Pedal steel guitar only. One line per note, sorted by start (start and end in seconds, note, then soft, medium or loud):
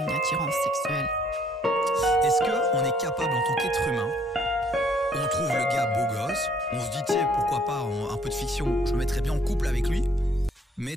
0.00 0.10 D#5 medium
0.08 0.47 C5 medium
0.47 0.84 C#5 medium
0.85 1.64 D#5 loud
1.64 2.04 C#5 medium
2.03 2.40 F#5 medium
2.41 3.22 F5 loud
3.21 3.57 A#5 loud
3.58 4.38 G#5 loud
4.36 4.76 F5 loud
4.74 5.15 C#5 loud
5.12 5.49 D#5 loud
5.50 6.29 F5 loud
6.29 7.43 D#5 medium